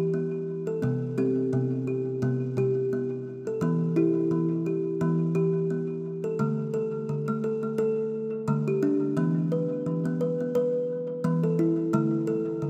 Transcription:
Already playing: E3 G4
0.14 B3
0.67 A4
0.82 C3 B3
1.18 C4 G4
1.53 C3 B3
1.87 G4
2.22 C3 B3
2.57 C3 G4
2.93 B3
3.47 A4
3.61 E3 B3
3.96 E4 G4
4.31 E3 B3
4.66 G4
5.01 E3 B3
5.35 E3 G4
5.70 B3
6.24 A4
6.39 D3 A3
6.74 A4
7.09 D3
7.28 A3
7.44 A4
7.63 A3
7.78 A4
8.48 D3 A3
8.68 G4
8.83 D4
9.17 E3 B3
9.52 B4
9.86 E3
10.05 B3
10.21 B4
10.40 B3
10.55 B4
11.24 E3 B3
11.44 A4
11.59 E4
11.93 D3 A3
12.27 A4
12.62 D3

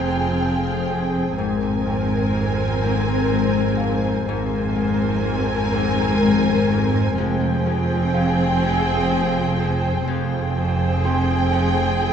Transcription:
Already playing: F1 F2 F3 C4 G#4 G5 A#5 C6 F6
0.41 F3
0.90 F2
1.35 G#1 F2 G#2 C4 A#4 C5 G#5
1.87 G#2
2.35 G#2
2.84 G#2
3.32 G#3
3.77 G#2 F5
4.26 G#1 F2 G#2 C4 A#4 C5 G#5
4.76 G#2
5.24 G#2
5.73 G#2
6.22 G#3
6.70 G#2
7.16 F1 F2 C4 G#4 C5 G5
7.66 F2
8.14 F2 F5
8.63 F2
9.12 F3
9.60 F2
10.05 F1 F2 C4 G#4 C5 G5
10.55 F2
11.04 F2 C4 C6
11.53 F2
12.02 F3

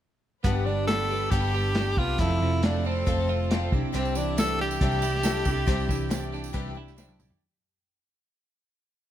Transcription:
0.44 G1 G2 D3 G3 B3 D4 G4 B4 D5 B5, kick, closed hi-hat
0.66 D3 G3 B3 D4 G4
0.87 G3 B3 D4 G4 A4, snare, closed hi-hat
1.10 G3 B3 D4 G4
1.30 G1 G2 D3 G3 B3 D4 G4, kick, closed hi-hat
1.54 G3 B3 D4 G4
1.75 G3 B3 D4 G4, snare, closed hi-hat
1.97 C2 G3 B3 D4 F4 G4, kick
2.18 F1 F2 F3 C4 E4 F4 A4 C5 A5, kick, closed hi-hat
2.40 F1 C3 C4 F4 A4
2.62 F3 A3 C4 D4 F4 A4, snare, closed hi-hat
2.85 C4 F4 A4
3.06 F1 F3 A3 C4 F4 A4, kick, closed hi-hat
3.29 C4 F4 A4
3.51 F3 C4 F4 A4, snare, closed hi-hat
3.72 C2 C3 D4 E4 G4 D5 E5, kick
3.92 C2 C3 G3 C4 D4 E4 G4 C5, closed hi-hat, tambourine
4.05 tambourine
4.15 E3 D4 E4 G4, tambourine
4.36 G3 D4 E4 G4 A4 B4, snare, closed hi-hat, tambourine
4.59 D4 E4 G4
4.71 tambourine
4.81 C2 C3 G3 D4 E4 G4 C5, kick, closed hi-hat
4.92 tambourine
5.02 D4 E4 G4, tambourine
5.15 snare
5.23 G3 D4 E4 A4, snare, closed hi-hat, tambourine
5.27 E4 G4
5.45 C2 G3 D4 E4 G4, kick, tambourine
5.66 C2 C3 G3 D4 E4 G4 C5, kick, closed hi-hat, tambourine
5.80 tambourine
5.88 C2 E3 D4 E4 G4, kick, tambourine
6.01 tambourine
6.09 G3 D4 E4 G4 C5, snare, closed hi-hat, tambourine
6.32 D4 E4 G4, snare, tambourine
6.44 tambourine
6.53 C2 C3 G3 D4 E4 G4 B4, kick, closed hi-hat
6.66 snare
6.75 D4 E4 G4
6.87 snare, tambourine
6.97 G3 D4 E4 G4 C5, snare, tambourine
7.09 high tom
7.19 C2 G3 D4 E4 G4, mid tom, tambourine
7.30 floor tom

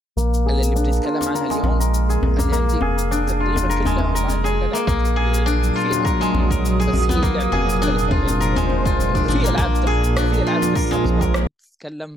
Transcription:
0.17 A#1 A#3, shaker
0.34 shaker
0.46 G#4
0.63 shaker
0.76 D4, shaker
0.93 shaker
1.05 F4
1.21 djembe slap, shaker
1.35 A#4, shaker
1.50 G#3, djembe slap, shaker
1.64 A#1, djembe slap, djembe tone
1.80 A#4, shaker
1.94 shaker
2.09 G#4, shaker
2.22 A#1, djembe tone
2.38 A#3, djembe bass, shaker
2.52 A#3, shaker
2.69 shaker
2.81 F1 G#4, djembe tone
2.98 shaker
3.11 D4, shaker
3.27 djembe tone, shaker
3.40 F4
3.56 djembe slap, djembe tone, shaker
3.69 A#4, shaker
3.85 G#3, djembe slap, djembe bass, shaker
3.99 djembe slap, djembe bass
4.15 A#4, shaker
4.28 djembe tone, shaker
4.44 G#4, shaker
4.73 A#3, shaker
4.87 A#1 A#2 A#3, kick, shaker
5.05 shaker
5.16 G#4
5.34 F#3, shaker
5.46 D4, shaker
5.63 shaker
5.76 F4
5.91 D#6, djembe slap, shaker
6.05 A#4, kick, shaker
6.21 G#3, djembe slap, shaker
6.34 A#1, djembe slap, djembe tone
6.51 A#4, kick, shaker
6.65 shaker
6.80 G#4, shaker
6.93 A#1, djembe tone
7.09 B3, djembe bass, shaker
7.22 A#3, kick, shaker
7.40 shaker
7.52 F1 G#4, djembe tone
7.70 shaker
7.82 D4, shaker
7.98 djembe tone, shaker
8.11 F4, kick, djembe bass
8.27 C5, djembe slap, djembe tone, shaker
8.40 A#4, shaker
8.56 G#3, djembe slap, djembe bass, shaker
8.69 djembe slap, djembe bass
8.85 F4, kick, shaker
8.99 F1, djembe tone, shaker
9.15 D4, kick, shaker
9.28 G#1 D4
9.44 A#3, djembe slap, shaker
9.58 A#1 A#3, kick, shaker
9.75 shaker
9.87 G#4, djembe slap
10.02 F3, shaker
10.16 D4, cross-stick, shaker
10.34 shaker
10.47 F4
10.62 djembe slap, shaker
10.68 G#4
10.75 A#4, kick, shaker
10.91 G#3, djembe slap, shaker
11.04 A#1, djembe tone
11.21 A#4, kick, shaker
11.34 cross-stick, shaker

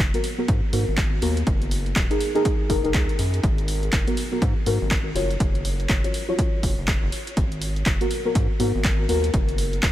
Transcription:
0.00 F#1
0.14 B3 F#4 A#4, closed hi-hat
0.24 open hi-hat
0.38 B3 F#4 A#4
0.48 G#2, kick, closed hi-hat
0.73 G#2 B3 F#4 A#4, open hi-hat
0.88 G#1
0.98 kick, clap, closed hi-hat
1.22 D#2 B3 F#4 A#4, open hi-hat
1.37 closed hi-hat
1.47 F#1, kick, closed hi-hat
1.62 closed hi-hat
1.71 open hi-hat
1.86 closed hi-hat
1.96 D#1, kick, clap, closed hi-hat
2.10 D#4 G#4 A#4, closed hi-hat
2.21 open hi-hat
2.35 D#4 G#4 A#4, closed hi-hat
2.45 kick, closed hi-hat
2.69 F#1 D#4 G#4 A#4, kick, open hi-hat
2.84 F#1 D#4 G#4 A#4, closed hi-hat
2.94 C#2, kick, clap, closed hi-hat
3.09 closed hi-hat
3.19 F#2, open hi-hat
3.34 closed hi-hat
3.43 G#1, kick, closed hi-hat
3.58 closed hi-hat
3.68 open hi-hat
3.83 closed hi-hat
3.93 F#1, kick, clap, closed hi-hat
4.07 B3 F#4 A#4, closed hi-hat
4.17 open hi-hat
4.32 B3 F#4 A#4
4.42 G#2, kick, closed hi-hat
4.66 G#2 B3 F#4 A#4, open hi-hat
4.81 G#1
4.91 kick, clap, closed hi-hat
5.15 F#1 F4 F#4 C#5, open hi-hat
5.31 closed hi-hat
5.40 F#1, kick, closed hi-hat
5.55 closed hi-hat
5.65 open hi-hat
5.80 closed hi-hat
5.89 F#1, kick, clap, closed hi-hat
6.04 F4 F#4 C#5, closed hi-hat
6.14 open hi-hat
6.28 F4 F#4 C#5
6.38 F4 F#4 C#5, kick, closed hi-hat
6.63 F#1, kick, open hi-hat
6.78 F#1
6.88 kick, clap, closed hi-hat
7.03 F#1
7.12 open hi-hat
7.27 closed hi-hat
7.37 G#1, kick, closed hi-hat
7.52 closed hi-hat
7.62 open hi-hat
7.76 closed hi-hat
7.86 F#1, kick, clap, closed hi-hat
8.01 B3 F#4 A#4, closed hi-hat
8.11 open hi-hat
8.25 B3 F#4 A#4
8.35 G#2, kick, closed hi-hat
8.59 G#2 B3 F#4 A#4, open hi-hat
8.75 G#1
8.84 kick, clap, closed hi-hat
9.09 D#2 B3 F#4 A#4, open hi-hat
9.24 closed hi-hat
9.34 F#1, kick, closed hi-hat
9.49 closed hi-hat
9.58 open hi-hat
9.73 closed hi-hat
9.83 D#1, kick, clap, closed hi-hat

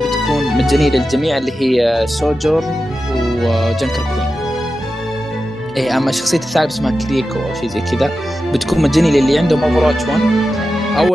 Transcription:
Already playing: G#4
0.02 A1 A2 B4 B5
0.26 A4 A5
0.49 C#2 C#3 F#4 A4 F#5
0.98 E1 E2 E4 B4 E5
1.46 E1 F#2
1.71 E2
1.94 D2 A4 A5
2.19 F#4 F#5
2.43 G#1 G#2 G#4 B4 G#5
2.55 F#4 F#5
2.90 C#2 C#3 G#4 E5 G#5
3.14 E4 E5
3.37 F#1 F#2 F#4 C#5 F#5
3.49 E4 E5
3.84 D2 B4 D5 B5
4.08 F#4 F#5
4.32 E1 E2 G#4 B4 G#5
4.81 A1 A2 A4 C#5 A5
5.32 A2 B4
5.56 B2 A4
5.80 A1 C4 E4 C5 E5
5.92 A5
6.04 F4 C6
6.16 E6
6.29 E1 B3 E4 C6
6.40 A5
6.52 D4 E5
6.64 A5
6.76 C2 A3 C4 E5 A5
6.88 A5
6.99 C6
7.11 E6
7.23 C2 E3 C5 C6
7.35 A5
7.47 B4 E5
7.59 A5
7.70 F2 F3 A4 D5 F5
7.82 A5
7.95 D6
8.06 F6
8.18 F2 G4 D6
8.31 A5
8.42 F4 F5
8.55 A5
8.65 D2 A3 F4 F5 A5
8.78 A5
8.89 E4 D6
9.01 F6
9.13 A1 B3 D4 D6
9.25 A5
9.37 F5
9.49 A5
9.60 D2 F#4 D5 A5
9.72 D6
9.83 A4 F#6
9.95 A6
10.06 A1 A3 B4 F#6
10.19 D6
10.30 A4 A5
10.42 D6
10.53 E2 G#3 C#5 E5 G#5
10.65 G#5
10.77 B5
10.88 D6
11.00 B1 A4 B5

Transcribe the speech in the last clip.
بتكون مجانية للجميع اللي هي Sojourn و Junker Queen إيه أما شخصيه الثعلب اسمها Kiriko أو شيء زي كذا بتكون مجانيه للي عندهم Overwatch 1 أو